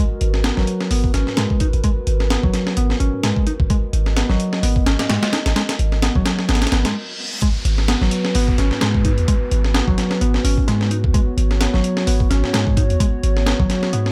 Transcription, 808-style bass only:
0, 0, Header, 1, 2, 480
1, 0, Start_track
1, 0, Key_signature, 5, "minor"
1, 0, Tempo, 465116
1, 1898, Time_signature, 4, 2, 24, 8
1, 14562, End_track
2, 0, Start_track
2, 0, Title_t, "808-style bass"
2, 0, Program_c, 0, 38
2, 220, Note_on_c, 0, 32, 96
2, 525, Note_off_c, 0, 32, 0
2, 594, Note_on_c, 0, 32, 93
2, 665, Note_off_c, 0, 32, 0
2, 937, Note_on_c, 0, 32, 82
2, 1110, Note_off_c, 0, 32, 0
2, 1180, Note_on_c, 0, 32, 96
2, 1271, Note_off_c, 0, 32, 0
2, 1314, Note_on_c, 0, 44, 43
2, 1398, Note_off_c, 0, 44, 0
2, 1420, Note_on_c, 0, 44, 78
2, 1511, Note_off_c, 0, 44, 0
2, 1792, Note_on_c, 0, 32, 87
2, 1864, Note_off_c, 0, 32, 0
2, 2137, Note_on_c, 0, 32, 97
2, 2444, Note_off_c, 0, 32, 0
2, 2512, Note_on_c, 0, 32, 96
2, 2584, Note_off_c, 0, 32, 0
2, 2860, Note_on_c, 0, 32, 85
2, 3032, Note_off_c, 0, 32, 0
2, 3099, Note_on_c, 0, 32, 90
2, 3190, Note_off_c, 0, 32, 0
2, 3235, Note_on_c, 0, 44, 44
2, 3318, Note_off_c, 0, 44, 0
2, 3338, Note_on_c, 0, 44, 80
2, 3430, Note_off_c, 0, 44, 0
2, 3713, Note_on_c, 0, 32, 88
2, 3785, Note_off_c, 0, 32, 0
2, 4058, Note_on_c, 0, 32, 100
2, 4364, Note_off_c, 0, 32, 0
2, 4432, Note_on_c, 0, 32, 97
2, 4504, Note_off_c, 0, 32, 0
2, 4778, Note_on_c, 0, 32, 89
2, 4951, Note_off_c, 0, 32, 0
2, 5018, Note_on_c, 0, 32, 96
2, 5110, Note_off_c, 0, 32, 0
2, 5151, Note_on_c, 0, 44, 44
2, 5236, Note_off_c, 0, 44, 0
2, 5255, Note_on_c, 0, 44, 78
2, 5348, Note_off_c, 0, 44, 0
2, 5633, Note_on_c, 0, 32, 89
2, 5705, Note_off_c, 0, 32, 0
2, 5978, Note_on_c, 0, 32, 96
2, 6284, Note_off_c, 0, 32, 0
2, 6352, Note_on_c, 0, 32, 96
2, 6424, Note_off_c, 0, 32, 0
2, 6698, Note_on_c, 0, 32, 88
2, 6871, Note_off_c, 0, 32, 0
2, 6935, Note_on_c, 0, 32, 97
2, 7063, Note_off_c, 0, 32, 0
2, 7069, Note_on_c, 0, 44, 44
2, 7155, Note_off_c, 0, 44, 0
2, 7895, Note_on_c, 0, 32, 99
2, 8203, Note_off_c, 0, 32, 0
2, 8270, Note_on_c, 0, 32, 96
2, 8343, Note_off_c, 0, 32, 0
2, 8618, Note_on_c, 0, 32, 87
2, 8791, Note_off_c, 0, 32, 0
2, 8860, Note_on_c, 0, 32, 98
2, 8988, Note_off_c, 0, 32, 0
2, 8994, Note_on_c, 0, 44, 46
2, 9078, Note_off_c, 0, 44, 0
2, 9098, Note_on_c, 0, 44, 92
2, 9474, Note_on_c, 0, 39, 107
2, 9489, Note_off_c, 0, 44, 0
2, 9545, Note_off_c, 0, 39, 0
2, 9821, Note_on_c, 0, 32, 101
2, 10126, Note_off_c, 0, 32, 0
2, 10193, Note_on_c, 0, 32, 98
2, 10265, Note_off_c, 0, 32, 0
2, 10541, Note_on_c, 0, 32, 83
2, 10712, Note_off_c, 0, 32, 0
2, 10779, Note_on_c, 0, 32, 98
2, 10907, Note_off_c, 0, 32, 0
2, 10914, Note_on_c, 0, 44, 45
2, 10998, Note_off_c, 0, 44, 0
2, 11019, Note_on_c, 0, 44, 90
2, 11393, Note_on_c, 0, 39, 104
2, 11409, Note_off_c, 0, 44, 0
2, 11465, Note_off_c, 0, 39, 0
2, 11739, Note_on_c, 0, 32, 102
2, 12044, Note_off_c, 0, 32, 0
2, 12114, Note_on_c, 0, 32, 98
2, 12185, Note_off_c, 0, 32, 0
2, 12460, Note_on_c, 0, 32, 86
2, 12632, Note_off_c, 0, 32, 0
2, 12701, Note_on_c, 0, 32, 100
2, 12829, Note_off_c, 0, 32, 0
2, 12835, Note_on_c, 0, 44, 45
2, 12918, Note_off_c, 0, 44, 0
2, 12941, Note_on_c, 0, 44, 88
2, 13314, Note_on_c, 0, 39, 107
2, 13330, Note_off_c, 0, 44, 0
2, 13385, Note_off_c, 0, 39, 0
2, 13659, Note_on_c, 0, 32, 101
2, 13964, Note_off_c, 0, 32, 0
2, 14030, Note_on_c, 0, 32, 96
2, 14103, Note_off_c, 0, 32, 0
2, 14377, Note_on_c, 0, 44, 95
2, 14550, Note_off_c, 0, 44, 0
2, 14562, End_track
0, 0, End_of_file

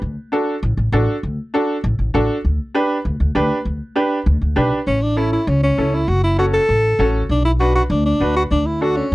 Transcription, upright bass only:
0, 0, Header, 1, 2, 480
1, 0, Start_track
1, 0, Key_signature, 2, "major"
1, 0, Tempo, 303030
1, 36, Time_signature, 4, 2, 24, 8
1, 14479, End_track
2, 0, Start_track
2, 0, Title_t, "Upright bass"
2, 0, Program_c, 0, 32
2, 26, Note_on_c, 0, 38, 80
2, 222, Note_off_c, 0, 38, 0
2, 992, Note_on_c, 0, 33, 96
2, 1186, Note_off_c, 0, 33, 0
2, 1226, Note_on_c, 0, 33, 80
2, 1422, Note_off_c, 0, 33, 0
2, 1463, Note_on_c, 0, 33, 97
2, 1661, Note_off_c, 0, 33, 0
2, 1952, Note_on_c, 0, 38, 81
2, 2146, Note_off_c, 0, 38, 0
2, 2911, Note_on_c, 0, 33, 96
2, 3105, Note_off_c, 0, 33, 0
2, 3149, Note_on_c, 0, 33, 77
2, 3344, Note_off_c, 0, 33, 0
2, 3398, Note_on_c, 0, 33, 91
2, 3589, Note_off_c, 0, 33, 0
2, 3874, Note_on_c, 0, 38, 78
2, 4067, Note_off_c, 0, 38, 0
2, 4832, Note_on_c, 0, 38, 85
2, 5026, Note_off_c, 0, 38, 0
2, 5070, Note_on_c, 0, 38, 82
2, 5265, Note_off_c, 0, 38, 0
2, 5310, Note_on_c, 0, 38, 95
2, 5504, Note_off_c, 0, 38, 0
2, 5787, Note_on_c, 0, 38, 77
2, 5983, Note_off_c, 0, 38, 0
2, 6751, Note_on_c, 0, 38, 94
2, 6945, Note_off_c, 0, 38, 0
2, 6994, Note_on_c, 0, 38, 79
2, 7186, Note_off_c, 0, 38, 0
2, 7232, Note_on_c, 0, 35, 91
2, 7425, Note_off_c, 0, 35, 0
2, 7713, Note_on_c, 0, 33, 88
2, 8482, Note_off_c, 0, 33, 0
2, 8669, Note_on_c, 0, 37, 97
2, 9055, Note_off_c, 0, 37, 0
2, 9156, Note_on_c, 0, 37, 76
2, 9539, Note_off_c, 0, 37, 0
2, 9629, Note_on_c, 0, 30, 91
2, 10400, Note_off_c, 0, 30, 0
2, 10595, Note_on_c, 0, 33, 90
2, 10980, Note_off_c, 0, 33, 0
2, 11069, Note_on_c, 0, 33, 85
2, 11456, Note_off_c, 0, 33, 0
2, 11553, Note_on_c, 0, 35, 83
2, 12323, Note_off_c, 0, 35, 0
2, 12510, Note_on_c, 0, 38, 100
2, 12897, Note_off_c, 0, 38, 0
2, 12994, Note_on_c, 0, 38, 77
2, 13380, Note_off_c, 0, 38, 0
2, 13480, Note_on_c, 0, 38, 83
2, 14248, Note_off_c, 0, 38, 0
2, 14479, End_track
0, 0, End_of_file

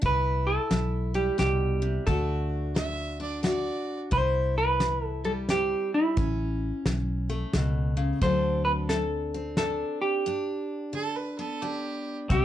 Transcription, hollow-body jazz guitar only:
0, 0, Header, 1, 2, 480
1, 0, Start_track
1, 0, Key_signature, 1, "major"
1, 0, Tempo, 681818
1, 25, Time_signature, 3, 2, 24, 8
1, 8763, End_track
2, 0, Start_track
2, 0, Title_t, "Hollow-body jazz guitar"
2, 0, Program_c, 0, 26
2, 40, Note_on_c, 0, 71, 95
2, 329, Note_on_c, 0, 69, 85
2, 348, Note_off_c, 0, 71, 0
2, 808, Note_off_c, 0, 69, 0
2, 811, Note_on_c, 0, 67, 78
2, 973, Note_off_c, 0, 67, 0
2, 980, Note_on_c, 0, 67, 80
2, 1435, Note_off_c, 0, 67, 0
2, 1454, Note_on_c, 0, 69, 72
2, 1912, Note_off_c, 0, 69, 0
2, 2905, Note_on_c, 0, 72, 91
2, 3220, Note_off_c, 0, 72, 0
2, 3223, Note_on_c, 0, 71, 95
2, 3561, Note_off_c, 0, 71, 0
2, 3561, Note_on_c, 0, 69, 95
2, 3669, Note_off_c, 0, 69, 0
2, 3697, Note_on_c, 0, 69, 81
2, 3743, Note_off_c, 0, 69, 0
2, 3873, Note_on_c, 0, 67, 88
2, 4155, Note_off_c, 0, 67, 0
2, 4184, Note_on_c, 0, 64, 75
2, 5589, Note_off_c, 0, 64, 0
2, 5791, Note_on_c, 0, 72, 101
2, 6073, Note_off_c, 0, 72, 0
2, 6088, Note_on_c, 0, 71, 89
2, 6135, Note_off_c, 0, 71, 0
2, 6259, Note_on_c, 0, 69, 89
2, 6734, Note_off_c, 0, 69, 0
2, 6742, Note_on_c, 0, 69, 91
2, 7048, Note_off_c, 0, 69, 0
2, 7051, Note_on_c, 0, 67, 76
2, 8460, Note_off_c, 0, 67, 0
2, 8670, Note_on_c, 0, 67, 86
2, 8763, Note_off_c, 0, 67, 0
2, 8763, End_track
0, 0, End_of_file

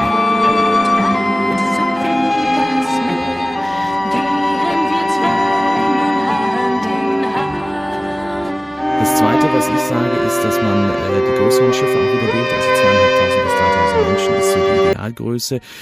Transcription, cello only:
0, 0, Header, 1, 2, 480
1, 0, Start_track
1, 0, Key_signature, -3, "minor"
1, 0, Tempo, 1138520
1, 967, Tempo, 1263158
1, 1447, Tempo, 1339286
1, 1448, Time_signature, 4, 2, 24, 8
1, 2407, Tempo, 1276596
1, 3367, Tempo, 1151631
1, 4327, Tempo, 1242236
1, 4807, Tempo, 1125704
1, 5914, End_track
2, 0, Start_track
2, 0, Title_t, "Cello"
2, 0, Program_c, 0, 42
2, 0, Note_on_c, 0, 44, 59
2, 969, Note_on_c, 0, 41, 47
2, 975, Note_off_c, 0, 44, 0
2, 1437, Note_off_c, 0, 41, 0
2, 1439, Note_on_c, 0, 43, 54
2, 3269, Note_off_c, 0, 43, 0
2, 3370, Note_on_c, 0, 48, 64
2, 3789, Note_off_c, 0, 48, 0
2, 3852, Note_on_c, 0, 48, 60
2, 4273, Note_off_c, 0, 48, 0
2, 4333, Note_on_c, 0, 48, 64
2, 4754, Note_off_c, 0, 48, 0
2, 4812, Note_on_c, 0, 48, 60
2, 5242, Note_off_c, 0, 48, 0
2, 5299, Note_on_c, 0, 43, 68
2, 5716, Note_off_c, 0, 43, 0
2, 5769, Note_on_c, 0, 43, 65
2, 5914, Note_off_c, 0, 43, 0
2, 5914, End_track
0, 0, End_of_file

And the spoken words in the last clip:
Weit, Das Zweite, was ich sage, ist, dass man äh, die größeren Schiffe auch wieder wählt. Also zweieinhalbtausend bis dreitausend Menschen ist so die Idealgröße.